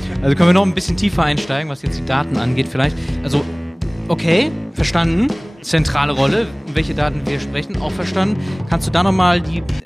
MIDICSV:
0, 0, Header, 1, 3, 480
1, 0, Start_track
1, 0, Tempo, 489396
1, 1832, Time_signature, 4, 2, 24, 8
1, 9612, End_track
2, 0, Start_track
2, 0, Title_t, "Picked electric bass"
2, 0, Program_c, 0, 34
2, 0, Note_on_c, 0, 42, 88
2, 684, Note_off_c, 0, 42, 0
2, 866, Note_on_c, 0, 42, 86
2, 1062, Note_off_c, 0, 42, 0
2, 1108, Note_on_c, 0, 37, 85
2, 1303, Note_off_c, 0, 37, 0
2, 1825, Note_on_c, 0, 40, 81
2, 2602, Note_off_c, 0, 40, 0
2, 2789, Note_on_c, 0, 40, 73
2, 2984, Note_off_c, 0, 40, 0
2, 3026, Note_on_c, 0, 40, 74
2, 3609, Note_off_c, 0, 40, 0
2, 3745, Note_on_c, 0, 33, 86
2, 4522, Note_off_c, 0, 33, 0
2, 4705, Note_on_c, 0, 33, 87
2, 4902, Note_off_c, 0, 33, 0
2, 4947, Note_on_c, 0, 40, 87
2, 5143, Note_off_c, 0, 40, 0
2, 5668, Note_on_c, 0, 37, 80
2, 6444, Note_off_c, 0, 37, 0
2, 6636, Note_on_c, 0, 37, 86
2, 6829, Note_off_c, 0, 37, 0
2, 6874, Note_on_c, 0, 37, 82
2, 7455, Note_off_c, 0, 37, 0
2, 7596, Note_on_c, 0, 42, 85
2, 8369, Note_off_c, 0, 42, 0
2, 8548, Note_on_c, 0, 38, 93
2, 8744, Note_off_c, 0, 38, 0
2, 8797, Note_on_c, 0, 33, 87
2, 8990, Note_off_c, 0, 33, 0
2, 9507, Note_on_c, 0, 31, 96
2, 9612, Note_off_c, 0, 31, 0
2, 9612, End_track
3, 0, Start_track
3, 0, Title_t, "Drums"
3, 152, Note_on_c, 9, 36, 66
3, 250, Note_off_c, 9, 36, 0
3, 390, Note_on_c, 9, 46, 41
3, 401, Note_on_c, 9, 38, 91
3, 488, Note_off_c, 9, 46, 0
3, 499, Note_off_c, 9, 38, 0
3, 760, Note_on_c, 9, 38, 27
3, 858, Note_off_c, 9, 38, 0
3, 865, Note_on_c, 9, 46, 46
3, 867, Note_on_c, 9, 36, 98
3, 963, Note_off_c, 9, 46, 0
3, 965, Note_off_c, 9, 36, 0
3, 1106, Note_on_c, 9, 36, 71
3, 1204, Note_off_c, 9, 36, 0
3, 1342, Note_on_c, 9, 46, 46
3, 1352, Note_on_c, 9, 38, 97
3, 1440, Note_off_c, 9, 46, 0
3, 1451, Note_off_c, 9, 38, 0
3, 1822, Note_on_c, 9, 46, 42
3, 1826, Note_on_c, 9, 36, 89
3, 1920, Note_off_c, 9, 46, 0
3, 1924, Note_off_c, 9, 36, 0
3, 2300, Note_on_c, 9, 46, 45
3, 2311, Note_on_c, 9, 38, 94
3, 2398, Note_off_c, 9, 46, 0
3, 2409, Note_off_c, 9, 38, 0
3, 2782, Note_on_c, 9, 46, 49
3, 2785, Note_on_c, 9, 36, 101
3, 2880, Note_off_c, 9, 46, 0
3, 2883, Note_off_c, 9, 36, 0
3, 3026, Note_on_c, 9, 36, 74
3, 3124, Note_off_c, 9, 36, 0
3, 3264, Note_on_c, 9, 46, 49
3, 3275, Note_on_c, 9, 38, 99
3, 3362, Note_off_c, 9, 46, 0
3, 3373, Note_off_c, 9, 38, 0
3, 3741, Note_on_c, 9, 46, 42
3, 3746, Note_on_c, 9, 36, 91
3, 3839, Note_off_c, 9, 46, 0
3, 3844, Note_off_c, 9, 36, 0
3, 4221, Note_on_c, 9, 46, 44
3, 4231, Note_on_c, 9, 38, 100
3, 4319, Note_off_c, 9, 46, 0
3, 4329, Note_off_c, 9, 38, 0
3, 4701, Note_on_c, 9, 46, 46
3, 4706, Note_on_c, 9, 36, 98
3, 4799, Note_off_c, 9, 46, 0
3, 4804, Note_off_c, 9, 36, 0
3, 4946, Note_on_c, 9, 36, 78
3, 5044, Note_off_c, 9, 36, 0
3, 5186, Note_on_c, 9, 46, 49
3, 5196, Note_on_c, 9, 38, 105
3, 5284, Note_off_c, 9, 46, 0
3, 5295, Note_off_c, 9, 38, 0
3, 5670, Note_on_c, 9, 46, 44
3, 5672, Note_on_c, 9, 36, 91
3, 5768, Note_off_c, 9, 46, 0
3, 5770, Note_off_c, 9, 36, 0
3, 6154, Note_on_c, 9, 46, 46
3, 6165, Note_on_c, 9, 38, 105
3, 6252, Note_off_c, 9, 46, 0
3, 6263, Note_off_c, 9, 38, 0
3, 6534, Note_on_c, 9, 38, 28
3, 6632, Note_off_c, 9, 38, 0
3, 6636, Note_on_c, 9, 36, 106
3, 6638, Note_on_c, 9, 46, 51
3, 6734, Note_off_c, 9, 36, 0
3, 6736, Note_off_c, 9, 46, 0
3, 6875, Note_on_c, 9, 36, 77
3, 6973, Note_off_c, 9, 36, 0
3, 7118, Note_on_c, 9, 46, 50
3, 7129, Note_on_c, 9, 38, 104
3, 7217, Note_off_c, 9, 46, 0
3, 7227, Note_off_c, 9, 38, 0
3, 7595, Note_on_c, 9, 36, 93
3, 7605, Note_on_c, 9, 38, 47
3, 7693, Note_off_c, 9, 36, 0
3, 7703, Note_off_c, 9, 38, 0
3, 7728, Note_on_c, 9, 38, 46
3, 7826, Note_off_c, 9, 38, 0
3, 7850, Note_on_c, 9, 38, 51
3, 7948, Note_off_c, 9, 38, 0
3, 7964, Note_on_c, 9, 38, 46
3, 8062, Note_off_c, 9, 38, 0
3, 8071, Note_on_c, 9, 48, 59
3, 8169, Note_off_c, 9, 48, 0
3, 8194, Note_on_c, 9, 48, 52
3, 8292, Note_off_c, 9, 48, 0
3, 8312, Note_on_c, 9, 48, 63
3, 8411, Note_off_c, 9, 48, 0
3, 8433, Note_on_c, 9, 47, 56
3, 8531, Note_off_c, 9, 47, 0
3, 8548, Note_on_c, 9, 47, 74
3, 8550, Note_on_c, 9, 36, 104
3, 8646, Note_off_c, 9, 47, 0
3, 8649, Note_off_c, 9, 36, 0
3, 8669, Note_on_c, 9, 47, 60
3, 8768, Note_off_c, 9, 47, 0
3, 8783, Note_on_c, 9, 45, 69
3, 8881, Note_off_c, 9, 45, 0
3, 8905, Note_on_c, 9, 45, 63
3, 9003, Note_off_c, 9, 45, 0
3, 9024, Note_on_c, 9, 45, 76
3, 9122, Note_off_c, 9, 45, 0
3, 9146, Note_on_c, 9, 43, 68
3, 9244, Note_off_c, 9, 43, 0
3, 9261, Note_on_c, 9, 43, 72
3, 9359, Note_off_c, 9, 43, 0
3, 9378, Note_on_c, 9, 43, 72
3, 9476, Note_off_c, 9, 43, 0
3, 9501, Note_on_c, 9, 49, 91
3, 9506, Note_on_c, 9, 36, 97
3, 9599, Note_off_c, 9, 49, 0
3, 9604, Note_off_c, 9, 36, 0
3, 9612, End_track
0, 0, End_of_file